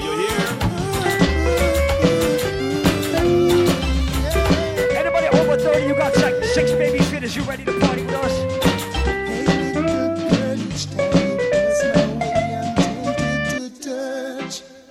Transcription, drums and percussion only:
0.38 snare
0.50 high tom
0.64 mid tom
0.78 kick, snare, closed hi-hat
1.05 snare, closed hi-hat
1.19 kick, snare, closed hi-hat
1.47 snare, closed hi-hat
1.61 kick, snare, closed hi-hat
1.88 snare, closed hi-hat
2.02 kick, snare, closed hi-hat
2.29 snare, closed hi-hat
2.43 kick, snare, closed hi-hat
2.70 snare, closed hi-hat
2.84 kick, snare, closed hi-hat
3.11 snare, closed hi-hat
3.25 kick, snare, closed hi-hat
3.52 snare, closed hi-hat
3.66 kick, snare, closed hi-hat
3.93 snare, closed hi-hat
4.08 kick, snare, closed hi-hat
4.35 snare, closed hi-hat
4.48 kick, snare, closed hi-hat
4.76 snare, closed hi-hat
4.90 kick, snare, closed hi-hat
5.18 snare, closed hi-hat
5.32 kick, snare, closed hi-hat
5.59 snare, closed hi-hat
5.74 kick, snare, closed hi-hat
6.01 snare, closed hi-hat
6.15 kick, snare, closed hi-hat
6.43 snare, closed hi-hat
6.57 kick, snare, closed hi-hat
6.84 snare, closed hi-hat
6.98 kick, snare, closed hi-hat
7.25 snare, closed hi-hat
7.40 kick, snare, closed hi-hat
7.67 snare, closed hi-hat
7.81 kick, snare, closed hi-hat
8.08 snare, closed hi-hat
8.22 kick, snare, closed hi-hat
8.49 snare, closed hi-hat
8.64 kick, snare, closed hi-hat
8.91 snare, closed hi-hat
9.05 kick, snare, closed hi-hat
9.32 snare, closed hi-hat
9.46 kick, snare, closed hi-hat
9.73 snare, closed hi-hat
9.88 kick, snare, closed hi-hat
10.16 snare, closed hi-hat
10.29 kick, snare, closed hi-hat
10.57 snare, closed hi-hat
10.71 kick, snare, closed hi-hat
10.99 snare, closed hi-hat
11.12 kick, snare, closed hi-hat
11.39 snare, closed hi-hat
11.53 kick, snare, closed hi-hat
11.80 snare, closed hi-hat
11.94 kick, snare, closed hi-hat
12.21 snare, closed hi-hat
12.35 kick, snare, closed hi-hat
12.62 snare, closed hi-hat
12.76 kick, snare, closed hi-hat
13.04 snare, closed hi-hat
13.18 kick, snare, closed hi-hat
13.45 snare, closed hi-hat

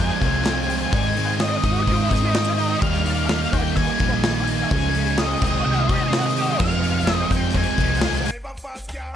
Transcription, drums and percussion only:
0.22 kick, open hi-hat
0.45 snare, open hi-hat
0.70 open hi-hat
0.93 kick, open hi-hat
1.17 open hi-hat
1.40 snare, open hi-hat
1.63 kick, open hi-hat
1.87 kick, open hi-hat
2.11 kick, open hi-hat
2.35 snare, open hi-hat
2.58 open hi-hat
2.82 kick, open hi-hat
3.06 open hi-hat
3.29 snare, open hi-hat
3.53 kick, open hi-hat
3.77 kick, open hi-hat
4.00 kick, open hi-hat
4.24 snare, open hi-hat
4.47 open hi-hat
4.71 kick, open hi-hat
4.95 open hi-hat
5.18 snare, open hi-hat
5.42 kick, crash
5.89 kick, open hi-hat
6.13 snare, open hi-hat
6.37 open hi-hat
6.60 kick, crash
6.84 open hi-hat
7.07 snare, open hi-hat
7.31 kick, open hi-hat
7.54 kick, open hi-hat
7.78 kick, open hi-hat
8.01 snare, open hi-hat
8.25 open hi-hat

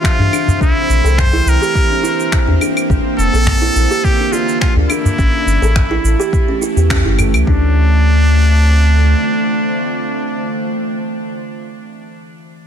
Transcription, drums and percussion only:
0.04 finger snap, kick, shaker
0.19 udu
0.33 claves, shaker
0.48 udu, shaker
0.61 kick, shaker
0.90 shaker
1.06 shaker
1.18 finger snap, kick, udu, shaker
1.47 shaker
1.63 shaker
1.75 kick, shaker
2.05 shaker
2.20 shaker
2.32 finger snap, kick, shaker
2.48 udu
2.61 claves, shaker
2.77 claves, shaker
2.90 kick, shaker
3.19 shaker
3.34 shaker
3.46 finger snap, kick, udu, shaker
3.76 shaker
3.91 shaker
4.04 kick, shaker
4.33 shaker
4.49 shaker
4.61 finger snap, kick, shaker
4.76 udu
4.90 claves, shaker
5.05 udu, shaker
5.19 kick, shaker
5.48 shaker
5.63 shaker
5.75 finger snap, kick, udu, shaker
6.05 shaker
6.21 shaker
6.33 kick, shaker
6.62 shaker
6.77 shaker
6.90 finger snap, kick, shaker
7.05 udu
7.18 udu, claves, shaker
7.34 claves, shaker
7.47 kick

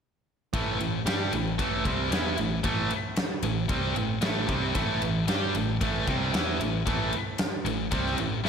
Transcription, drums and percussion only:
0.54 kick, ride
0.80 ride
1.07 snare, ride
1.33 ride
1.59 kick, ride
1.85 kick, ride
2.12 snare, ride
2.38 ride
2.64 kick, ride
2.90 ride
3.16 snare, ride
3.43 ride
3.69 kick, ride
3.96 ride
4.22 snare, ride
4.49 kick, ride
4.75 kick, ride
5.02 ride
5.28 snare, ride
5.55 ride
5.81 kick, ride
6.07 kick, ride
6.34 snare, ride
6.61 ride
6.87 kick, ride
7.13 ride
7.38 snare, ride
7.66 ride
7.92 kick, ride
8.06 snare
8.18 ride
8.45 snare

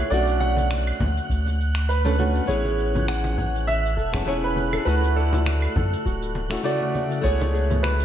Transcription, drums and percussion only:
0.11 closed hi-hat, cabasa
0.27 closed hi-hat
0.40 muted conga, cabasa
0.57 closed hi-hat, high conga, cabasa
0.71 finger snap, closed hi-hat, high conga, cabasa
0.86 closed hi-hat, cabasa, claves
1.00 kick, muted conga, high conga, low conga, cabasa
1.17 closed hi-hat, cabasa
1.30 kick, closed hi-hat, cabasa
1.46 closed hi-hat, muted conga, cabasa
1.61 cabasa
1.75 finger snap, closed hi-hat, cabasa
1.90 closed hi-hat, cabasa
2.06 muted conga, cabasa
2.19 high conga, cabasa
2.35 closed hi-hat, cabasa
2.49 kick, closed hi-hat, cabasa
2.65 closed hi-hat, muted conga
2.80 cabasa
2.95 closed hi-hat, high conga, low conga, cabasa
3.08 finger snap, closed hi-hat, high conga, cabasa
3.24 closed hi-hat, muted conga, cabasa
3.38 kick, high conga, low conga, cabasa
3.55 closed hi-hat, cabasa
3.68 closed hi-hat, muted conga, cabasa
3.85 closed hi-hat
3.97 kick, cabasa
4.14 finger snap, kick, closed hi-hat, low conga, cabasa
4.27 closed hi-hat, muted conga, cabasa
4.56 high conga, cabasa
4.73 closed hi-hat, muted conga, cabasa, claves
4.87 closed hi-hat, cabasa
5.03 closed hi-hat
5.18 cabasa
5.33 closed hi-hat, muted conga, high conga, cabasa
5.46 finger snap, closed hi-hat, high conga, cabasa
5.62 closed hi-hat, cabasa, claves
5.76 kick, muted conga, high conga, low conga, cabasa
5.93 closed hi-hat, cabasa
6.06 kick, closed hi-hat, cabasa
6.22 closed hi-hat
6.35 muted conga, cabasa
6.51 finger snap, closed hi-hat, cabasa
6.65 closed hi-hat, cabasa
6.81 muted conga
6.95 high conga, cabasa
7.11 closed hi-hat, cabasa
7.24 kick, closed hi-hat, cabasa
7.40 closed hi-hat, muted conga
7.55 cabasa
7.70 closed hi-hat, high conga, low conga, cabasa
7.84 finger snap, closed hi-hat, muted conga, high conga, cabasa
7.99 closed hi-hat, cabasa

